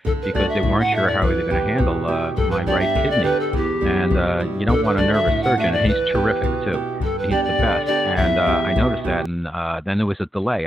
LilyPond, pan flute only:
\new Staff \with { instrumentName = "Pan flute" } { \time 2/4 \key e \minor \tempo 4 = 104 a'16 b'16 d''16 e''8 fis''16 e''16 d''16 | b'4. r8 | a'16 b'16 d''16 e''8 d''16 b'16 a'16 | g'4. r8 |
a'16 b'16 d''16 e''8 fis''16 e''16 d''16 | b'4. r8 | a'16 b'16 d''16 d''8. d''8 | e''4. r8 | }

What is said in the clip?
because they weren't sure how they were going to handle uh, my right kidney. And uh, you don't want a nervous surgeon, and he's terrific too. He's the best. And uh, I noticed that, and uh, then there was a delay.